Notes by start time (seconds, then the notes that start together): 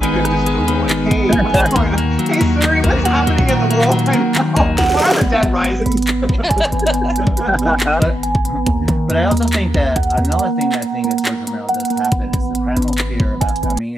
Already playing: G#1 G#3 B3 D#4 B4 G#5
0.03 D#3 B3, closed hi-hat
0.24 B3, cross-stick, closed hi-hat
0.46 G#3 B3, closed hi-hat
0.58 D#2
0.68 D#3 B3, closed hi-hat
0.84 G#1
0.89 D#3 B3, clap, closed hi-hat
1.11 G#1 B3, kick, closed hi-hat
1.32 G#1 B3 G#5, kick, closed hi-hat
1.54 G#1 G#3 B3, kick, closed hi-hat, open hi-hat
1.60 closed hi-hat
1.66 closed hi-hat
1.71 closed hi-hat
1.76 D#2 D#3 A#3 F#4, kick, closed hi-hat
1.98 A#3, closed hi-hat
2.19 F#3 A#3, closed hi-hat
2.26 closed hi-hat
2.33 closed hi-hat
2.41 D#2 D#3 A#3, closed hi-hat
2.62 D#3 A#3, clap, closed hi-hat
2.84 D#2 A#3, kick, closed hi-hat
3.05 A#3 F#5, closed hi-hat
3.27 D#2 F#3 A#3, closed hi-hat
3.38 A#2, kick
3.49 D#3 A#3, closed hi-hat
3.70 A#3, closed hi-hat
3.81 clap
3.92 F#3 A#3, closed hi-hat
3.99 closed hi-hat
4.06 closed hi-hat
4.13 D#3 A#3, closed hi-hat
4.35 D#3 A#3, clap, closed hi-hat
4.56 D#2 A#3, kick, closed hi-hat
4.78 D#2 A#3 F#5, kick, snare, closed hi-hat
4.84 snare
4.89 snare
4.95 snare
4.99 F#3 A#3, snare, closed hi-hat, open hi-hat
5.05 snare, closed hi-hat
5.11 snare, closed hi-hat
5.16 snare, closed hi-hat
5.21 G#1 B3, kick, closed hi-hat
5.43 G#1 B3, kick, closed hi-hat
5.64 B3, closed hi-hat
5.86 G#1 B3, closed hi-hat
5.92 closed hi-hat
5.97 closed hi-hat
6.02 closed hi-hat
6.07 B3, clap, closed hi-hat
6.29 G#1 B3, kick
6.50 G#1 G#5, kick, closed hi-hat
6.58 closed hi-hat
6.65 closed hi-hat
6.72 G#1 B3, closed hi-hat
6.79 closed hi-hat
6.87 closed hi-hat
6.94 B3, closed hi-hat
7.15 B3, closed hi-hat
7.27 G#1, kick
7.37 B3, closed hi-hat
7.59 B3, closed hi-hat
7.80 B3, clap, closed hi-hat
8.01 G#1 B3, kick, closed hi-hat
8.23 G#5, closed hi-hat
8.35 G#1, kick
8.45 B3, closed hi-hat
8.66 D#2 A#3, kick, closed hi-hat
8.88 D#3 A#3, kick, closed hi-hat
9.10 E2 A#3, closed hi-hat
9.31 D#2 A#3, closed hi-hat
9.37 closed hi-hat
9.43 closed hi-hat
9.48 closed hi-hat
9.53 clap, closed hi-hat
9.74 D#2 A#3, kick
9.96 D#2 F#5, kick, closed hi-hat
10.03 closed hi-hat
10.10 closed hi-hat
10.17 D#2 A#3, closed hi-hat
10.25 closed hi-hat
10.32 closed hi-hat
10.39 A#3, closed hi-hat
10.61 A#3, closed hi-hat
10.72 clap
10.82 A#3, closed hi-hat
11.04 A#3, closed hi-hat
11.11 closed hi-hat
11.18 closed hi-hat
11.25 A#3, clap, closed hi-hat
11.47 A#3, closed hi-hat
11.69 F#5, closed hi-hat
11.74 closed hi-hat
11.80 closed hi-hat
11.85 closed hi-hat
11.90 A#3, closed hi-hat
11.97 closed hi-hat
12.05 closed hi-hat
12.12 G#1 B3, kick, closed hi-hat
12.33 G#1 B3, kick, closed hi-hat
12.55 B3, closed hi-hat
12.76 G#1 B3, closed hi-hat
12.82 closed hi-hat
12.88 closed hi-hat
12.93 closed hi-hat
12.98 B3, clap, closed hi-hat
13.20 G#1 B3, kick
13.41 G#1 G#5, kick, closed hi-hat
13.49 closed hi-hat
13.56 closed hi-hat
13.63 G#1 B3, closed hi-hat
13.70 closed hi-hat